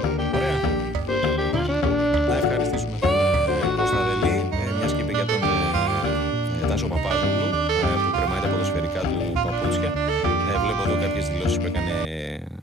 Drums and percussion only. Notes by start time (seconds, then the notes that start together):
0.04 bombo rim, high conga, short guiro
0.19 short guiro
0.34 cowbell, high conga, low conga, long guiro
0.63 bombo low, bombo rim, high conga, low timbale, short guiro
0.79 short guiro
0.93 bombo low, cowbell, high conga, long guiro
1.23 bombo rim, high conga, short guiro
1.40 short guiro
1.53 cowbell, high conga, low conga, long guiro
1.82 bombo low, bombo rim, high conga, low timbale, short guiro
1.99 short guiro
2.13 bombo low, cowbell, high conga, long guiro
2.43 bombo rim, high conga, short guiro
2.59 short guiro
2.73 cowbell, high conga, low conga, long guiro
3.03 bombo low, bombo rim, high conga, low timbale, short guiro
3.19 short guiro
3.33 bombo low, cowbell, high conga, low conga, long guiro
3.63 bombo rim, high conga, short guiro
3.77 short guiro
3.93 cowbell, high conga, low conga, long guiro
4.22 bombo low, bombo rim, high conga, low timbale, short guiro
4.38 short guiro
4.52 bombo low, high conga, long guiro
4.82 bombo rim, high conga, short guiro
4.98 short guiro
5.13 high conga, long guiro
5.43 bombo low, bombo rim, high conga, short guiro
5.59 short guiro
5.73 bombo low, high conga, long guiro
6.03 bombo rim, high conga, short guiro
6.19 short guiro
6.33 high conga, long guiro
6.63 bombo low, bombo rim, high conga, short guiro
6.79 short guiro
6.93 bombo low, high conga, long guiro
7.22 bombo rim, high conga, short guiro
7.39 short guiro
7.52 high conga, long guiro
7.83 bombo low, bombo rim, high conga, short guiro
7.99 short guiro
8.13 bombo low, high conga, long guiro
8.43 bombo rim, high conga, short guiro
8.59 short guiro
8.73 high conga, long guiro
9.03 bombo low, bombo rim, high conga, short guiro
9.20 short guiro
9.34 bombo low, high conga, long guiro
9.48 bombo rim
9.63 bombo rim, high conga, short guiro
9.79 short guiro
9.94 high conga, long guiro
10.23 bombo low, bombo rim, high conga, short guiro
10.39 short guiro
10.54 bombo low, high conga, long guiro
10.85 bombo rim, high conga, short guiro
11.01 short guiro
11.14 high conga, long guiro
11.44 bombo low, bombo rim, high conga, short guiro
11.60 short guiro
11.74 bombo low, high conga, long guiro